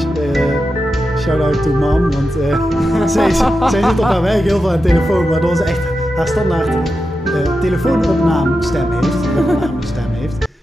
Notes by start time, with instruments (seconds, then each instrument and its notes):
Already playing: tonewheel organ D2 E4, hollow-body jazz guitar F3 B3 D4
0.15 ride
0.34 tonewheel organ C2 B4, hollow-body jazz guitar G3 B3 E4, kick, ride
0.76 tonewheel organ A4
0.93 tonewheel organ B1, kick, hi-hat pedal, ride
1.34 tonewheel organ G4
1.52 tonewheel organ A1, kick, snare, ride
1.92 kick
2.11 tonewheel organ G1, kick, hi-hat pedal, ride
2.53 tonewheel organ E4
2.70 tonewheel organ F#1, hollow-body jazz guitar E3 A3 C4, kick, ride
3.29 tonewheel organ A1, kick, hi-hat pedal, ride
3.70 snare
3.89 tonewheel organ B1, kick, ride
4.48 tonewheel organ D#2, kick, hi-hat pedal, ride
4.88 hollow-body jazz guitar E3 B3 D4 G4, tonewheel organ B4, kick, ride
5.07 tonewheel organ E2
5.67 tonewheel organ C2, kick, hi-hat pedal, ride
6.26 tonewheel organ D2 A4, kick, ride
6.67 hollow-body jazz guitar E3 B3 D4 G4
6.85 tonewheel organ E2, kick, hi-hat pedal, ride
7.25 tonewheel organ G4, snare
7.44 tonewheel organ B1 F4, kick, ride
7.84 hollow-body jazz guitar F3 A3 D4, tonewheel organ E4
8.03 tonewheel organ D2, kick, hi-hat pedal, ride
8.45 tonewheel organ F4
8.63 tonewheel organ A#1, kick, ride
9.03 tonewheel organ D4, snare, ride
9.22 tonewheel organ C2, hollow-body jazz guitar G#3 C4 D4, hi-hat pedal
9.62 tonewheel organ C2
9.82 tonewheel organ A1, kick, ride
10.41 tonewheel organ B1 A4, kick, hi-hat pedal, ride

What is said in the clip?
eh, shout-out to mom, want eh, zij, zij zit op haar werk heel veel aan de telefoon, maar dat was echt haar standaard telefoonopnaamstem heeft. Opnamestem heeft.